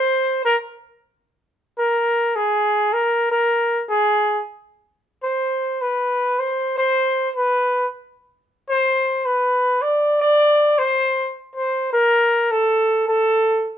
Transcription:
X:1
M:4/4
L:1/16
Q:"Swing" 1/4=104
K:Clyd
V:1 name="Trumpet"
c2 _B2 z8 B4 | _A4 _B2 B4 A4 z2 | z4 c4 B4 c2 c2- | c2 B4 z6 c4 |
B4 d2 d4 c4 z2 | c2 _B4 A4 A4- A z |]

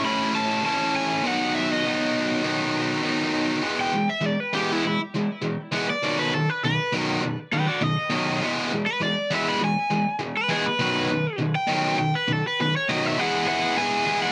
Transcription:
X:1
M:4/4
L:1/8
Q:1/4=201
K:E
V:1 name="Overdriven electric guitar"
b2 a2 a2 g2 | f2 e d4- d- | d6 z2 | z =g2 e =d B =G E |
E z6 =d- | =d B A B B2 z2 | z2 [B=g] [F=d] ^d4- | d2 z B =d2 e b |
g4 z B G B | B4 z =g3 | =g B A B B c d e | f2 f2 g3 f |]
V:2 name="Distorted electric guitar" clef=bass
[A,,E,A,CE]4 [A,,E,A,CE]4 | [B,,D,F,B,D]4 [B,,D,F,B,D]4 | [B,,D,F,B,D]4 [B,,D,F,B,D]4 | [E,G,B,]2 [E,G,] z [E,G,] z [E,G,B,]2 |
[E,G,] z [E,G,] z [E,G,] z [E,G,B,] z | [B,,D,F,]2 [B,,D,] z [B,,D,] z [B,,D,F,]2 | [B,,D,] z [B,,D,] z [B,,D,] z [B,,D,F,]2 | [E,G,B,]2 [E,G,] z [E,G,] z [E,G,B,]2 |
[E,G,] z [E,G,] z [E,G,] z [E,G,B,] z | [B,,D,F,]2 [B,,D,] z [B,,D,] z [B,,D,F,]2 | [B,,D,] z [B,,D,] z [B,,D,] z [B,,D,F,]2 | [E,G,B,EG]2 [E,G,B,EG]2 [E,G,B,EG]2 [E,G,B,EG]2 |]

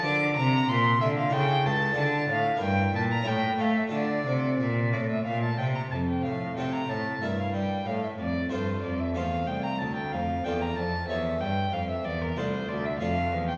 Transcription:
X:1
M:3/4
L:1/16
Q:1/4=93
K:Dm
V:1 name="Violin"
d'2 b2 c'2 e f g2 a2 | a2 f2 g2 a b g2 f e | d6 d e f a g b | [K:F] a g f2 g b a2 e f g2 |
f e d2 c2 d e f2 g b | a g f2 g b a2 e2 g2 | f e d B c2 d e f3 g |]
V:2 name="Harpsichord"
[DGB]8 [EA]4 | [DFA]4 [EB]4 [^CEA]4 | [DFA]12 | [K:F] z4 [CFA]4 [B,EB]4 |
z4 [A,Fc]4 [A,Fc]4 | z4 [A,Fd]4 [G^c]4 | z4 [A,Fd]4 [A,Fd]4 |]
V:3 name="Harpsichord" clef=bass
D,2 C,2 B,,2 D,2 ^C,2 ^C,,2 | D,2 A,,2 G,,2 B,,2 A,,2 A,2 | D,2 C,2 B,,2 A,,2 B,,2 C,2 | [K:F] F,,2 A,,2 C,2 A,,2 G,,2 G,2 |
A,,2 F,,2 G,,2 F,,2 E,,2 C,,2 | D,,2 F,,2 E,,2 F,,2 E,,2 G,,2 | F,,2 E,,2 C,,2 D,,2 F,,2 E,,2 |]
V:4 name="Cello" clef=bass
D,2 C,2 B,,2 D,2 ^C,2 ^C,,2 | D,2 A,,2 G,,2 B,,2 A,,2 A,2 | D,2 C,2 B,,2 A,,2 B,,2 C,2 | [K:F] F,,2 A,,2 C,2 A,,2 G,,2 G,2 |
A,,2 F,,2 G,,2 F,,2 E,,2 C,,2 | D,,2 F,,2 E,,2 F,,2 E,,2 G,,2 | F,,2 E,,2 C,,2 D,,2 F,,2 E,,2 |]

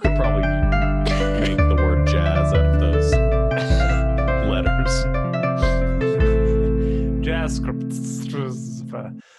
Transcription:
X:1
M:4/4
L:1/16
Q:1/4=156
K:Am
V:1 name="Harp"
e2 d2 g3 f e3 d B2 z2 | d2 c3 d2 e d2 B4 A2 | e2 d2 g3 f e3 d c2 z2 | f2 c3 d2 e d2 c4 A2 |
A12 z4 | z16 |]
V:2 name="Clean electric guitar" clef=bass
D,2 D,2 D,2 G,2 D,4 D2 D,2 | D,2 D,2 D,2 F,2 D,4 D2 D,2 | C,2 C,2 C,2 E,2 C,4 C2 C,2 | C,2 C,2 C,2 F,2 C,4 C2 C,2 |
[C,E,A,C]16- | [C,E,A,C]16 |]
V:3 name="808-style bass" clef=bass
G,,,6 G,,,8- G,,,2 | D,,8- D,,2 D,,6 | A,,,4 z2 A,,,8- A,,,2 | F,,,6 z4 F,,,4 z2 |
A,,,16 | z16 |]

